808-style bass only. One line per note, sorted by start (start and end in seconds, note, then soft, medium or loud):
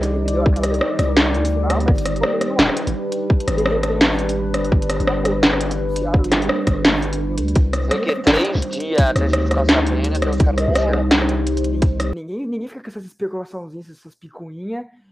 0.00 0.80 C2 loud
0.99 1.36 C2 loud
1.34 1.87 D2 loud
1.88 2.22 G1 loud
2.59 2.68 D1 loud
2.87 2.94 G1 medium
3.48 4.55 G#1 medium
4.54 4.71 G1 medium
4.72 4.99 G1 medium
5.00 6.48 G1 loud
6.67 7.39 G1 loud
7.38 7.55 D2 loud
7.56 7.90 C2 loud
8.27 8.36 G1 loud
8.55 8.62 C2 medium
9.16 10.24 D2 medium
10.22 10.39 C2 medium
10.40 10.67 C2 loud
10.68 12.13 C2 medium